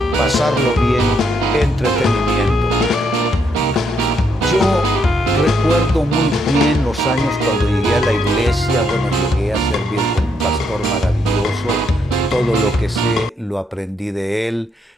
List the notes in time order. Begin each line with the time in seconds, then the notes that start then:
Already playing: D#2 G4
0.12 C2 A#3 D#4 G4 A#4 B4, closed hi-hat
0.34 A#1 C5, snare
0.56 A#3 D#4 G4 A#4, closed hi-hat
0.76 G#1 G#4, kick
0.98 G1 B3 D#4 G4 G#4 B4, closed hi-hat
1.19 G1 F4, snare
1.41 B3 D#4 G#4 B4, open hi-hat
1.61 F1, kick, hi-hat pedal
1.84 G1 C4 F4 G#4 C5, closed hi-hat
1.96 A#4
2.04 G#1 G#4, snare
2.27 C4 F4 G#4 C5, closed hi-hat
2.40 G4
2.48 A#1 G#4, kick
2.70 A#3 D4 F4 A#4, closed hi-hat
2.81 A#4, snare
2.90 A#1 D5, snare
3.12 A#3 D4 F4 A#4, closed hi-hat
3.33 D#2, kick
3.55 C2 A#3 D#4 G4 A#4, closed hi-hat
3.76 A#1, snare
3.98 A#3 D#4 G4 A#4, closed hi-hat
4.18 G#1, kick
4.41 B1 B3 D#4 G#4 B4, closed hi-hat
4.54 A#4
4.61 G1 G#4, snare
4.83 B3 D#4 G#4 B4, closed hi-hat
4.95 G4
5.04 F1 F4, kick
5.26 G1 C4 F4 G#4 C5, closed hi-hat
5.37 G4
5.46 G#1 G#4, snare
5.69 C4 F4 G#4 C5, closed hi-hat
5.89 A#1, kick
6.11 C2 A#3 D4 F4 A#4, closed hi-hat
6.32 D2, snare
6.46 snare
6.55 A#3 D4 F4 A#4
6.61 snare
6.75 D#2, kick
6.98 A#3 D#4 G4 A#4, closed hi-hat
7.18 A#1 D#4, cross-stick
7.40 A#3 D#4 G4 A#4, closed hi-hat
7.53 G#4
7.61 G#1, muted clean electric guitar stroke, kick
7.84 F1 B3 D#4 G#4 B4, closed hi-hat
8.03 G1, cross-stick
8.26 B3 D#4 G4 G#4 B4, closed hi-hat
8.46 F1 F4, kick
8.68 C4 F4 G#4 C5, closed hi-hat
8.89 C2, cross-stick
9.11 C4 F4 G#4 C5, closed hi-hat
9.31 A#1, muted clean electric guitar stroke, kick
9.54 C2 A#3 D4 F4 A#4, closed hi-hat
9.74 A#1, cross-stick
9.97 A#3 D4 F4 A#4, closed hi-hat
10.18 D#2, kick
10.40 A#3 D#4 G4 A#4, closed hi-hat
10.60 A#1, cross-stick
10.83 A#3 D#4 G4 A#4, closed hi-hat
11.03 G#1, muted clean electric guitar stroke, kick
11.25 B3 D#4 G#4 B4, closed hi-hat
11.45 G1, cross-stick
11.69 B3 D#4 G#4 B4, cross-stick, closed hi-hat
11.89 F1, kick
12.11 C4 F4 G#4 C5, closed hi-hat
12.32 C2, cross-stick
12.53 C4 F4 G#4 C5, closed hi-hat
12.73 A#1, muted clean electric guitar stroke, kick
12.96 A#3 D4 F4 A#4, closed hi-hat
13.17 A#1, cross-stick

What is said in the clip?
pasarlo bien, entretenimiento. Yo recuerdo muy bien los años cuando llegué a la iglesia, bueno, llegué a servir con un pastor maravilloso, todo lo que sé lo aprendí de él,